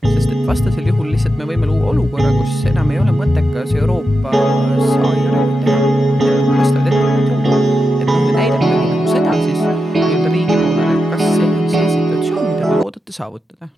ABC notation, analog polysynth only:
X:1
M:4/4
L:1/16
Q:"Swing 16ths" 1/4=112
K:A
V:1 name="Analog polysynth"
z16 | z16 | [A,B,CG] z2 [A,B,CG] [A,B,CG] z2 [A,B,CG] z2 [A,B,CG] z3 [A,B,CG] z | [A,B,CG] z2 [A,B,CG] [A,B,CG] z2 [A,B,CG] z6 [A,B,CG] z |
[G,DEF] z2 [G,DEF] [G,DEF] z2 [G,DEF] z2 [G,DEF] z3 [G,DEF] z | [G,DEF] z2 [G,DEF] [G,DEF] z2 [G,DEF] z6 [G,DEF] z |]